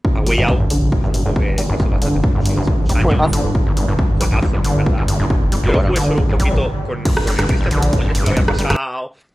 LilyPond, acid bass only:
\new Staff \with { instrumentName = "Acid bass" } { \clef bass \time 4/4 \key g \minor \tempo 4 = 137 g,16 r16 g16 g,16 bes,16 g,16 d8 g,16 g,16 g,16 g,16 g,16 r16 g16 g,16 | bes,16 g,16 d8 g,16 g,16 g,16 g,16 g,16 r16 g16 g,16 bes,16 g,16 d8 | g,16 g,16 g,16 g,16 g,16 r16 g16 g,16 bes,16 g,16 d8 g,16 g,16 g,16 g,16 | g,16 r16 g16 g,16 bes,16 g,16 d8 g,16 g,16 g16 g,16 r4 |
g,16 r16 g16 g,16 bes,16 g,16 d8 g,16 g,16 g,16 g,16 g,16 r16 g16 g,16 | }